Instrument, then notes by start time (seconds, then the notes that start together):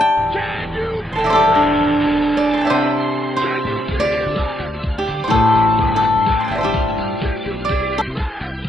guzheng
Already playing: G3 D5 E5 A5
0.01 G5
1.13 A5 C6
1.18 G5
1.24 D5 E5
1.30 A4 C5
1.35 G3 G4
1.55 D4
2.37 D5
2.54 A5 C6
2.61 E5 G5
2.67 C3 C5 D5
3.36 C5
4.00 D5
4.98 G4
5.24 A2 C5
5.30 A4
5.96 A4
6.40 C6
6.44 G5 A5
6.51 D5 E5
6.58 A4 C5
6.63 G3 G4
7.65 D5
7.98 A4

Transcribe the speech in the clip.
Can you feel it? Can you feel it? Soul rock band. Can you feel it?